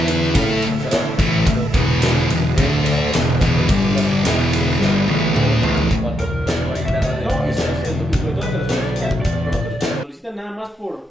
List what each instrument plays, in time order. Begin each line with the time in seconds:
Already playing: picked electric bass E2, distorted electric guitar E3 B3 E4, tonewheel organ B3 E4 B4 E5
0.08 ride
0.34 picked electric bass A2, distorted electric guitar A3 E4 A4, tonewheel organ A#3 F4 A#4 F5, kick, ride
0.52 tonewheel organ A3 E4 A4 E5
0.62 ride
0.78 snare
0.91 snare, ride
1.18 picked electric bass A1, distorted electric guitar A2 E3 A3, kick, ride
1.47 kick, ride
1.74 picked electric bass E1, distorted electric guitar E2 B2 E3, tonewheel organ B3 E4 G#4 B4, kick, ride
2.02 snare, ride
2.30 picked electric bass E1, distorted electric guitar E2 B2, ride
2.57 picked electric bass D2, distorted electric guitar D3 A3 D4, tonewheel organ A3 D4 A4 D5, kick, ride
2.86 ride
3.13 picked electric bass E1, distorted electric guitar E2 B2, tonewheel organ B3 E4 G#4 B4, snare, ride
3.41 picked electric bass E1, distorted electric guitar E2 B2 E3, kick, ride
3.69 picked electric bass G1, distorted electric guitar G2 D3 G3, tonewheel organ G3 D4 G4 D5, kick, ride
3.98 ride
4.23 picked electric bass E1, distorted electric guitar E2 B2 E3, tonewheel organ B3 E4 G#4 B4, snare, ride
4.53 ride
4.80 picked electric bass G1, distorted electric guitar G2 D3 G3, snare
5.06 picked electric bass A1, distorted electric guitar A2 E3 A3, high tom
5.21 high tom
5.33 picked electric bass D2, distorted electric guitar D3 A3 D4, mid tom
5.62 picked electric bass A1, distorted electric guitar A2 E3 A3, floor tom
5.78 floor tom
5.91 kick, closed hi-hat
6.18 picked electric bass E1, lead electric guitar A#4, closed hi-hat
6.47 lead electric guitar D5, snare, closed hi-hat
6.74 picked electric bass E1, closed hi-hat
6.85 lead electric guitar E5, kick
7.01 picked electric bass D2, lead electric guitar D5, kick, closed hi-hat
7.30 kick, closed hi-hat
7.57 picked electric bass E1, snare, closed hi-hat
7.85 picked electric bass E1, closed hi-hat
8.13 kick, closed hi-hat
8.41 picked electric bass B1, lead electric guitar B4, closed hi-hat
8.69 lead electric guitar D5, snare, closed hi-hat
8.96 closed hi-hat
9.03 lead electric guitar E5
9.11 kick
9.22 picked electric bass E2, lead electric guitar D5, kick, closed hi-hat
9.53 kick, closed hi-hat
9.81 snare, closed hi-hat